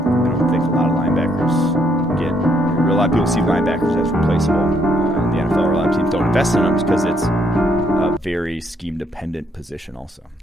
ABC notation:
X:1
M:3/4
L:1/8
Q:"Swing" 1/4=176
K:C
V:1 name="Grand piano"
[G,,,B,,]2 [E,B,CD] z [E,B,CD] z | G,,,2 [E,B,CD] z [E,B,CD] z | G,,,2 [E,B,CD] z [E,B,CD] z | _B,,,2 [_A,_B,D] z [A,B,D] z |
[K:Eb] [E,,G,]2 [G,DEF] z [G,DEF] z | B,,,2 [G,DEF] z [G,DEF] z | B,,,2 [G,DEF] z [G,DEF] z | B,,,2 [G,DEF] z [G,DEF] z |]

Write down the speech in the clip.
I don't think a lot of linebackers get. A lot of people see linebackers as replaceable uh, in the NFL, or a lot of teams don't invest in them because it's a very scheme dependent position also.